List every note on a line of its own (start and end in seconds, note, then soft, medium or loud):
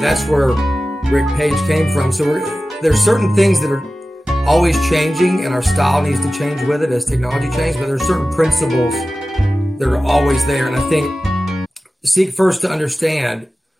0.08 0.69 C#2 loud
0.08 0.55 C#3 medium
0.08 0.46 G#4 medium
0.13 0.48 C#4 medium
0.48 0.56 E4 soft
0.48 0.55 C#5 medium
0.55 0.93 G#3 soft
0.55 0.93 C#4 soft
0.55 0.94 F#4 medium
0.55 1.01 F#4 medium
0.55 1.04 B4 medium
1.03 1.33 C#2 medium
1.03 1.49 C#3 medium
1.03 1.27 C#4 medium
1.03 1.26 A4 medium
1.28 1.50 B3 medium
1.28 1.49 G#4 medium
1.50 2.11 F#2 loud
1.50 1.97 F#3 medium
1.50 1.74 F#4 medium
1.50 1.75 C#5 medium
1.76 1.97 F#4 medium
1.76 1.97 D5 medium
1.97 2.35 F#4 medium
1.97 2.06 F#4 medium
1.97 2.36 G#4 soft
1.97 2.36 A4 soft
1.97 2.04 C#5 medium
2.23 2.43 C#4 medium
2.23 2.43 A4 medium
2.45 2.68 C#4 medium
2.45 2.82 F#4 soft
2.45 2.67 G#4 medium
2.45 2.82 G#4 soft
2.45 2.82 A4 medium
2.70 2.77 D4 medium
2.70 2.76 B4 medium
2.90 3.50 G#2 medium
2.90 3.36 G#3 medium
2.90 3.35 D#4 medium
2.90 3.34 C5 medium
3.37 3.81 D#4 medium
3.37 3.74 F#4 medium
3.37 3.74 G#4 soft
3.37 3.80 C5 medium
3.37 3.74 C5 medium
3.83 4.19 F#4 medium
3.83 4.20 G#4 soft
3.83 4.20 C5 soft
4.27 4.87 C#2 loud
4.27 4.73 C#3 medium
4.27 4.49 F4 medium
4.27 4.50 C#5 loud
4.50 4.56 F#4 medium
4.50 4.58 D5 loud
4.73 5.10 C#4 medium
4.73 4.95 F4 medium
4.73 5.10 F4 soft
4.73 5.10 G#4 medium
4.73 4.97 C#5 loud
4.96 5.17 C#4 medium
4.96 5.18 A4 medium
5.19 5.62 C#4 medium
5.19 5.57 C#4 soft
5.19 5.57 F4 soft
5.19 5.66 G#4 medium
5.19 5.57 G#4 medium
5.65 6.26 F#2 medium
5.65 6.11 F#3 medium
5.65 5.73 A3 medium
5.65 5.73 F#4 medium
5.74 5.80 A3 soft
5.74 5.81 F#4 soft
5.81 5.88 A3 medium
5.81 5.88 F#4 medium
5.89 5.96 A3 soft
5.89 5.96 F#4 soft
5.97 6.03 A3 soft
5.97 6.02 F#4 medium
6.03 6.11 A3 soft
6.03 6.10 F#4 soft
6.12 6.18 A3 soft
6.12 6.50 C#4 soft
6.12 6.17 F#4 soft
6.12 6.50 F#4 soft
6.12 6.51 A4 medium
6.18 6.26 A3 soft
6.18 6.25 F#4 soft
6.26 6.34 A3 soft
6.26 6.33 F#4 soft
6.34 6.41 A3 soft
6.34 6.41 F#4 soft
6.42 6.49 A3 soft
6.42 6.48 F#4 soft
6.51 6.56 A3 soft
6.51 6.57 F#4 soft
6.57 6.63 A3 soft
6.57 6.99 C#4 soft
6.57 6.64 F#4 medium
6.57 6.99 F#4 soft
6.61 6.72 A3 soft
6.61 6.72 F#4 soft
6.61 6.99 A4 medium
7.07 7.68 B1 medium
7.07 7.53 B3 medium
7.31 7.53 A#3 medium
7.31 7.52 F#4 medium
7.52 7.60 D4 medium
7.52 7.92 F#4 soft
7.52 7.59 A#4 medium
7.52 7.92 B4 soft
7.52 7.92 D5 medium
7.76 7.83 D4 medium
7.76 7.82 B4 medium
8.00 8.31 D#2 medium
8.00 8.38 D4 soft
8.00 8.38 F#4 soft
8.00 8.44 F#4 medium
8.00 8.38 B4 soft
8.00 8.45 C#5 medium
8.44 9.07 E2 medium
8.44 8.92 E3 medium
8.44 8.68 D4 medium
8.44 8.69 B4 medium
8.70 8.91 C#4 medium
8.70 8.94 A#4 medium
8.91 8.98 B3 medium
8.91 9.29 D4 soft
8.91 9.30 E4 soft
8.91 8.99 G4 medium
8.91 9.30 G4 medium
9.00 9.06 B3 soft
9.00 9.06 G4 soft
9.07 9.13 B3 soft
9.07 9.14 G4 medium
9.14 9.20 B3 soft
9.14 9.20 G4 medium
9.21 9.27 B3 soft
9.21 9.27 G4 medium
9.28 9.35 B3 soft
9.28 9.33 G4 medium
9.34 9.68 G2 loud
9.34 9.42 B3 soft
9.34 9.40 G4 medium
9.39 9.76 D4 medium
9.39 9.76 E4 soft
9.39 9.76 G4 soft
9.39 9.50 G4 soft
9.43 9.51 B3 soft
9.84 10.44 C#2 medium
9.84 10.29 C#3 medium
10.09 10.30 A#3 medium
10.09 10.30 F#4 medium
10.30 10.68 C#4 medium
10.30 10.68 E4 soft
10.30 10.69 G4 medium
10.30 10.53 A#4 medium
10.34 10.55 C#4 medium
10.54 10.78 D4 medium
10.54 10.76 B4 medium
10.76 11.08 E2 medium
10.76 11.14 C#4 soft
10.76 11.14 E4 soft
10.76 11.01 E4 medium
10.76 11.15 G4 soft
10.76 10.99 C#5 medium
11.01 11.23 E4 medium
11.01 11.23 C#5 medium
11.23 11.66 F#2 medium
11.23 11.66 F#3 medium
11.23 11.47 F#4 medium
11.23 11.47 C#5 medium
11.47 11.66 C#4 medium
11.47 11.66 A#4 medium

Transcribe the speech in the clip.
That's where Rick Page came from. So we're, there's certain things that are always changing, and our style needs to change with it as technology changes. But there's certain principles that are always there, and I think seek first to understand.